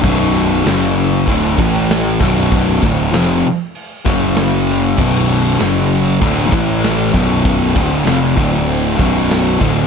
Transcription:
<<
  \new Staff \with { instrumentName = "Distorted electric guitar" } { \clef bass \time 4/4 \key b \minor \tempo 4 = 97 <b,, fis, b,>4 <fis, cis fis>4 <d, a, d>8 <a, e a>4 <b,, fis, b,>8~ | <b,, fis, b,>8 <d, a, d>8 <eis, c eis>8 r4 <fis, cis fis>4. | <b,, fis, b,>4 <fis, cis fis>4 <d, a, d>8 <a, e a>4 <b,, fis, b,>8~ | <b,, fis, b,>8 <d, a, d>8 <eis, c eis>8 <d, a, d>4 <b,, fis, b,>4 <d, a, d>8 | }
  \new Staff \with { instrumentName = "Distorted electric guitar" } { \clef bass \time 4/4 \key b \minor <b,, fis, b,>4 <fis, cis fis>4 <d, a, d>8 <a, e a>4 <b,, fis, b,>8~ | <b,, fis, b,>8 <d, a, d>8 <eis, c eis>8 r4 <fis, cis fis>4. | <b,, fis, b,>4 <fis, cis fis>4 <d, a, d>8 <a, e a>4 <b,, fis, b,>8~ | <b,, fis, b,>8 <d, a, d>8 <eis, c eis>8 <d, a, d>4 <b,, fis, b,>4 <d, a, d>8 | }
  \new Staff \with { instrumentName = "Picked electric bass" } { \clef bass \time 4/4 \key b \minor b,,,4 fis,,4 d,,8 a,,4 b,,,8~ | b,,,8 d,,8 eis,,8 r4 fis,,4. | b,,,4 fis,,4 d,,8 a,,4 b,,,8~ | b,,,8 d,,8 eis,,8 d,,4 b,,,4 d,,8 | }
  \new DrumStaff \with { instrumentName = "Drums" } \drummode { \time 4/4 <cymc bd>4 <hho sn>4 <hho bd>8 bd8 <hho sn>8 bd8 | <hho bd>8 bd8 <hho sn>4 hho8 bd8 <hho sn>8 sn8 | <cymc bd>4 <hho sn>4 <hho bd>8 bd8 <hho sn>8 <bd sn>8 | <hho bd>8 bd8 <hho sn>8 bd8 hho8 bd8 <hho sn>8 <bd sn>8 | }
>>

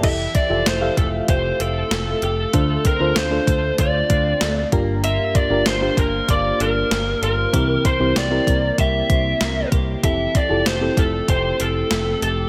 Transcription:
<<
  \new Staff \with { instrumentName = "Lead electric guitar" } { \time 4/4 \key f \major \tempo 4 = 96 e''8 d''8 c''8 a'8 c''8 a'4 a'8~ | a'8 bes'8 c''4 d''4. r8 | e''8 d''8 c''8 bes'8 d''8 bes'4 bes'8~ | bes'8 c''8 d''4 e''4. r8 |
e''8 d''8 c''8 a'8 c''8 a'4 a'8 | }
  \new Staff \with { instrumentName = "FM electric piano" } { \time 4/4 \key f \major <e' g' a' e''>8 r16 <f' g' a' e''>8 <g' a' e'' f''>4. r4 r16 | <d' f' a' c''>8 r16 <d' f' a' c''>8 <d' f' a' c''>4. r8. <d' f' g' bes'>8~ | <d' f' g' bes'>8 r16 <d' f' g' bes'>8 <d' f' g' c''>4. r4 r16 | <c' e' g' bes'>8 r16 <c' e' g' c''>8 <c' e' g' bes'>4. r4 r16 |
<c' e' g' a'>8 r16 <e' f' g' a'>8 <c' e' g' a'>4. r4 r16 | }
  \new Staff \with { instrumentName = "FM electric piano" } { \clef bass \time 4/4 \key f \major r1 | d4. r2 g,8~ | g,4 r2. | c4. r2 r8 |
r1 | }
  \new Staff \with { instrumentName = "Clean electric guitar" } { \time 4/4 \key f \major <e g'>8 c'8 f'16 g'16 a8 g'8 c'8 a8 g'8 | <a f'>8 c'8 f'8 a8 f'8 c'8 a8 bes8 | <bes f'>8 d'8 f'8 bes8 f'8 d'8 bes8 f'8 | <e g'>8 c'8 g'8 bes8 g'8 c'8 bes8 g'8 |
<e g'>8 c'8 g'8 a8 g'8 c'8 a8 g'8 | }
  \new Staff \with { instrumentName = "Picked electric bass" } { \clef bass \time 4/4 \key f \major f,,8 r16 f,,16 f,,8 f,,8 f,,8 f,,8 f,,8 f,,8 | d,8 r16 d,16 r8 d,8 d,8 d,8 d,8 g,,8~ | g,,8 r16 g,,16 g,,8 g,,8 g,,8 g,,8 g,,8 g,,8 | c,8 r16 c,16 c,8 c,8 c,8 c,8 c,8 c,8 |
f,,8 r16 f,,16 f,,8 f,,8 f,,8 f,,8 f,,8 f,,8 | }
  \new DrumStaff \with { instrumentName = "Drums" } \drummode { \time 4/4 <cymc hh bd>8 <hh bd>8 <hh sn>8 <hh bd>8 <hh bd>8 hh8 <hh sn>8 hh8 | <hh bd>8 <hh bd>8 <hh sn>8 <hh bd>8 <hh bd>8 <hh bd>8 <hh sn>8 <hh bd>8 | hh8 <hh bd>8 <hh sn>8 <hh bd>8 <hh bd>8 hh8 <hh sn>8 hh8 | <hh bd>8 <hh bd>8 <hh sn>8 <hh bd>8 <hh bd>8 <hh bd>8 <hh sn>8 <hh bd>8 |
<hh bd>8 <hh bd>8 <hh sn>8 <hh bd>8 <hh bd>8 hh8 <hh sn>8 hh8 | }
>>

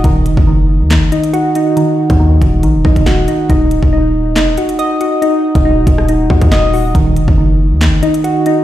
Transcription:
<<
  \new Staff \with { instrumentName = "Synth keys" } { \time 4/4 \key ees \minor \tempo 4 = 139 ees4 ees4 ees8 ees'8 ges'8 ees'8 | ees4 ees4 ees8 ees'8 ges'8 ees'8 | ees'4 ees'4 ees'8 ges'8 ees''8 ges'8 | ees'4 ees'4 ees'8 ges'8 ees''8 ges'8 |
ees4 ees4 ees8 ees'8 ges'8 ees'8 | }
  \new Staff \with { instrumentName = "808-style bass" } { \clef bass \time 4/4 \key ees \minor ees,,8 f,,16 ges,,4 ees,16. ges,,16. r4. | r8. ees,8. ees,,8 bes,,16 ees,,16 bes,,16 ees,,16 ees,,8 r8 | ees,,8 d,,16 ees,,4~ ees,,16 f,,16 ees,,16 r4. | r8. ees,,8. ees,,4 ees,16 ees,16 ees,,4 |
ees,,8 f,,16 ges,,4 ees,16. ges,,16. r4. | }
  \new DrumStaff \with { instrumentName = "Drums" } \drummode { \time 4/4 <hh bd>8 hh16 bd16 r4 <hc hh sn>8 hh16 hh16 hh8 hh8 | hh8. <hh bd>16 r8 <hh bd>8 hh8 bd16 <hh bd>16 <hc hh sn>8 hh8 | <hh bd>8 hh16 bd16 r4 <hc hh sn>8 hh16 hh16 hh8 hh8 | hh8. <hh bd>16 r8 <hh bd>16 ss16 hh8 bd16 <hh bd>16 <hc hh sn>8 hho8 |
<hh bd>8 hh16 bd16 r4 <hc hh sn>8 hh16 hh16 hh8 hh8 | }
>>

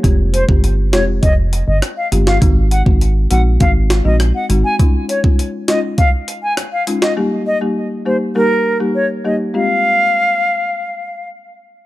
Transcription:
<<
  \new Staff \with { instrumentName = "Flute" } { \time 4/4 \key f \minor \tempo 4 = 101 r8 c''16 r8. des''16 r16 ees''16 r8 ees''16 r16 f''16 r16 f''16 | r8 ges''16 r8. ges''16 r16 f''16 r8 ees''16 r16 ges''16 r16 aes''16 | r8 des''16 r8. ees''16 r16 f''16 r8 aes''16 r16 f''16 r16 ees''16 | r8 ees''16 r8. c''16 r16 bes'8. r16 des''16 r16 ees''16 r16 |
f''2. r4 | }
  \new Staff \with { instrumentName = "Marimba" } { \time 4/4 \key f \minor <aes c' f' g'>8. <aes c' f' g'>16 r8 <aes c' f' g'>16 r4. r16 <aes c' f' g'>16 r16 | <aes c' ees' ges'>8. <aes c' ees' ges'>8. <aes c' ees' ges'>8 <aes c' ees' ges'>8. <aes c' ees' ges'>16 r8 <aes c' ees' ges'>16 r16 | <aes des' ees' f'>8. <aes des' ees' f'>16 r8 <aes des' ees' f'>16 r4. r16 <aes des' ees' f'>16 r16 | <g bes ees' g'>8. <g bes ees' g'>8. <g bes ees' g'>8 <g bes ees' g'>8. <g bes ees' g'>16 r8 <g bes ees' g'>16 r16 |
<aes c' f' g'>1 | }
  \new Staff \with { instrumentName = "FM bass" } { \clef bass \time 4/4 \key f \minor f,,8. g,,8. f,,8 f,,8. g,,16 r8 g,,8 | aes,,8. aes,,8. bes,,8 aes,,8. bes,,8 r16 aes,,16 r16 | r1 | r1 |
r1 | }
  \new DrumStaff \with { instrumentName = "Drums" } \drummode { \time 4/4 <hh bd>8 hh16 bd16 hh8 <hh sn>8 <hh bd>8 hh8 <hh ss>8 hh16 sn16 | <hh bd>8 hh16 bd16 hh8 hh8 <hh bd>8 <hh sn>8 <hh ss>8 hh8 | <hh bd>8 hh16 bd16 hh8 <hh sn>8 <hh bd>8 hh8 <hh ss>8 hh16 sn16 | r4 r4 r4 r4 |
r4 r4 r4 r4 | }
>>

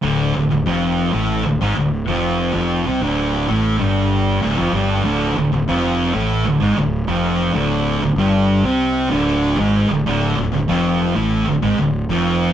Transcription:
<<
  \new Staff \with { instrumentName = "Distorted electric guitar" } { \clef bass \time 4/4 \key d \minor \tempo 4 = 96 <d, d>8 d,16 d,16 <f, f>8. <a, a>8 d,16 <gis, gis>16 d,8 <f, f>8. | <f, f>8 <c c'>16 <d, d>8. <a, a>8 <g, g>4 <d, d>16 <f, f>16 <g, g>8 | <d, d>8 d,16 d,16 <f, f>8. <a, a>8 d,16 <gis, gis>16 d,8 <f, f>8. | <d, d>8. d,16 <g, g>8. <c c'>8. <d, d>8. <gis, gis>8 d,16 |
<d, d>8 d,16 d,16 <f, f>8. <a, a>8 d,16 <gis, gis>16 d,8 <f, f>8. | }
  \new Staff \with { instrumentName = "Distorted electric guitar" } { \clef bass \time 4/4 \key d \minor <d, d>8 d,16 d,16 <f, f>8. <a, a>8 d,16 <gis, gis>16 d,8 <f, f>8. | <f, f>8 <c c'>16 <d, d>8. <a, a>8 <g, g>4 <d, d>16 <f, f>16 <g, g>8 | <d, d>8 d,16 d,16 <f, f>8. <a, a>8 d,16 <gis, gis>16 d,8 <f, f>8. | <d, d>8. d,16 <g, g>8. <c c'>8. <d, d>8. <gis, gis>8 d,16 |
<d, d>8 d,16 d,16 <f, f>8. <a, a>8 d,16 <gis, gis>16 d,8 <f, f>8. | }
  \new Staff \with { instrumentName = "Fingered electric bass" } { \clef bass \time 4/4 \key d \minor d,,8 d,,16 d,,16 f,,8. a,,8 d,,16 gis,,16 d,,8 f,,8. | f,,8 c,16 d,,8. a,,8 g,,4 d,,16 f,,16 g,,8 | d,,8 d,,16 d,,16 f,,8. a,,8 d,,16 gis,,16 d,,8 f,,8. | d,,8. d,,16 g,,8. c,8. d,,8. gis,,8 d,,16 |
d,,8 d,,16 d,,16 f,,8. a,,8 d,,16 gis,,16 d,,8 f,,8. | }
>>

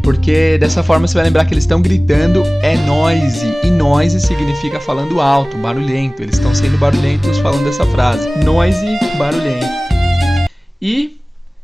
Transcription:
<<
  \new Staff \with { instrumentName = "Violin" } { \time 7/8 \key g \minor \tempo 4 = 100 r2. r8 | d''8. ees''16 f''8. ees''16 d''4 r8 | bes'8. c''16 bes'4 g'4 r8 | r4. c''16 d''16 c''8 bes'8 d''16 ees''16~ |
ees''8. f''8. ees''8 g''8 f''8 aes''16 f''16 | }
  \new Staff \with { instrumentName = "Grand piano" } { \time 7/8 \key g \minor c'4 ees'8 c'8 c'8 f'8 d'8 | d'4 f'8 d'8 d'8 f'8 d'8 | r2. r8 | d'4 f'8 d'8 d'8 f'8 d'8 |
ees'4 f'8 ees'8 ees'8 f'8 d'8 | }
  \new Staff \with { instrumentName = "Fingered electric bass" } { \clef bass \time 7/8 \key g \minor f,,2 f,,8 f,,4 | g,,2 r8 g,,4 | r2. r8 | g,,2 r8 g,,8 r8 |
f,,8 r2 f,,4 | }
  \new DrumStaff \with { instrumentName = "Drums" } \drummode { \time 7/8 <hh bd>8 hh8 <hh sn>8 hh8 hh8 <hh bd>8 hh8 | <hh bd>8 hh8 <hh sn>8 hh8 hh8 <hh bd>8 hh8 | <cymc bd>4 r4 r4. | <cymc bd>8 hh8 <hh sn>8 hh8 hh8 <hh bd>8 hh8 |
<hh bd>8 hh8 <hh sn>8 <hh sn>8 hh8 <hh bd>8 hh8 | }
>>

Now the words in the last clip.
Porque dessa forma você vai lembrar que eles estão gritando, é noise. E noise significa falando alto, barulhento. Eles estão sendo barulhentos falando essa frase. Noise, barulhento. E